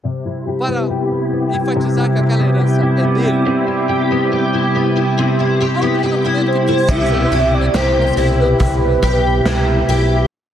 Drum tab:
CC |--------|--------|x-------|
HH |--------|--------|-xxxxxxx|
SD |--------|--------|--o---o-|
BD |--------|--------|o---oo--|